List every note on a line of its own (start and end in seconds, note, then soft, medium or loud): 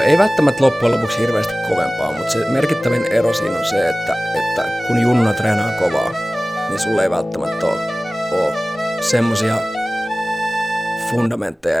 0.00 0.82 A2 medium
0.00 0.82 E3 medium
0.00 0.59 A5 medium
0.00 0.59 A5 loud
0.59 0.80 D5 medium
0.59 0.85 D5 medium
0.83 6.12 A2 medium
0.83 6.12 E3 medium
0.83 1.03 E5 medium
0.83 1.06 E5 medium
1.05 1.51 D5 medium
1.05 1.50 D5 medium
1.49 1.70 G5 medium
1.49 1.73 G5 medium
1.71 2.12 F#5 medium
1.71 2.08 F#5 loud
2.08 2.19 F#5 medium
2.15 2.56 E5 medium
2.15 2.62 E5 loud
2.60 2.80 D5 medium
2.60 2.82 D5 medium
2.82 3.50 C5 medium
2.82 3.16 C5 medium
3.28 3.50 D5 medium
3.48 3.71 E5 medium
3.48 3.70 E5 loud
3.70 3.84 F#5 medium
3.70 3.79 F#5 loud
3.77 3.86 G5 medium
3.84 4.16 F#5 medium
3.84 4.15 F#5 loud
4.14 4.35 G5 loud
4.14 4.38 G5 medium
4.36 4.57 A5 loud
4.36 4.60 A5 medium
4.58 4.81 G5 medium
4.58 4.80 G5 medium
4.80 5.13 F#5 loud
4.80 5.26 F#5 medium
5.14 5.25 E5 medium
5.24 5.46 G5 medium
5.24 5.47 G5 medium
5.46 5.70 F#5 medium
5.46 5.92 F#5 loud
5.68 5.92 E5 medium
5.90 6.11 D5 medium
5.90 6.13 D5 medium
6.12 11.26 A2 medium
6.12 11.26 E3 medium
6.12 6.33 E5 medium
6.12 6.36 E5 loud
6.34 6.55 D5 medium
6.34 6.80 D5 medium
6.57 6.67 F#5 medium
6.78 6.99 G5 medium
6.78 7.00 G5 medium
7.45 7.57 E5 medium
7.45 7.54 E5 medium
7.53 7.61 D5 medium
7.58 7.90 E5 medium
7.58 7.92 E5 medium
7.88 8.11 D5 medium
7.88 8.04 D5 medium
8.05 8.14 F#5 medium
8.11 8.52 E5 medium
8.11 8.57 E5 medium
8.55 8.75 D5 medium
8.55 8.76 D5 medium
8.77 9.00 E5 medium
8.98 9.10 D5 medium
8.98 9.09 D5 medium
9.09 9.19 C5 medium
9.09 9.20 C5 medium
9.19 9.44 D5 medium
9.19 9.41 D5 medium
9.43 9.73 E5 medium
9.43 9.76 E5 medium
9.75 9.87 F#5 medium
9.75 9.88 F#5 medium
9.86 10.07 G5 medium
9.86 10.09 G5 medium
10.07 11.14 A5 medium
10.07 11.15 A5 loud
11.18 11.26 D5 medium